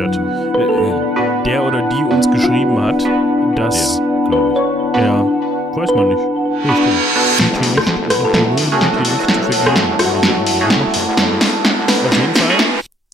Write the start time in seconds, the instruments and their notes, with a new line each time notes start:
Already playing: ambient pad B3 E4 B4, analog synth pad D4 B4 F#5
0.24 ambient pad D4
0.40 ambient pad A5
0.54 synth pluck B4
0.69 synth pluck A4
0.78 synth pluck A4
1.16 synth stab B3 D4 F#4 B4
2.11 synth stab B3 D4 F#4 B4
2.43 synth pluck F#4
3.05 synth stab B3 D4 F#4 B4
4.32 synth pluck B4
4.56 synth pluck C#5
4.94 synth stab B3 D4 F#4 B4
5.89 synth pluck B4
5.98 synth pluck B4
6.45 reverse cymbal
6.69 synth stab B3 D4 F#4 B4
7.16 synth stab B3 D4 F#4 A4
7.39 wobble bass F#1, analog synth pad A3 F#4 A4, ambient pad E4, snare, riser
7.63 open hi-hat
7.77 cross-stick
7.87 wobble bass E1, snare
8.10 wobble bass F#1, synth pluck B4, cross-stick, open hi-hat
8.25 synth pluck A4
8.34 synth pluck A4, snare
8.56 wobble bass F#2, ambient pad C#5, open hi-hat
8.72 synth stab A3 C#4 F#4 G#4
8.81 snare
9.05 wobble bass F#1, open hi-hat
9.28 wobble bass F#1, snare
9.52 open hi-hat
9.66 synth stab A3 C#4 F#4 G#4, cross-stick
9.76 wobble bass E1, snare
9.99 wobble bass A1, synth pluck F#4, cross-stick, open hi-hat
10.23 snare
10.47 open hi-hat
10.61 wobble bass F#1, synth stab A3 C#4 F#4 G#4
10.70 snare
10.94 wobble bass F#1, open hi-hat
11.17 wobble bass F#1, snare
11.41 snare, open hi-hat
11.65 wobble bass E1, snare
11.86 wobble bass F#1, ambient pad B4, synth pluck B4, snare, open hi-hat
12.12 snare
12.36 wobble bass F#2, snare, open hi-hat
12.50 synth stab A3 C#4 F#4 G#4
12.59 snare